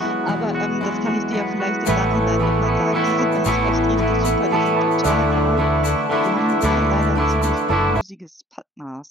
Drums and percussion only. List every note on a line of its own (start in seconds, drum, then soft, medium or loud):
1.86 shaker loud
3.06 shaker soft
3.32 shaker soft
3.45 shaker medium
4.25 shaker loud
4.66 shaker soft
4.91 shaker soft
5.05 shaker medium
5.85 shaker medium
6.24 shaker soft
6.49 shaker soft
6.61 shaker medium
7.02 shaker soft
7.29 shaker soft
7.42 shaker medium
7.56 shaker soft
7.95 shaker soft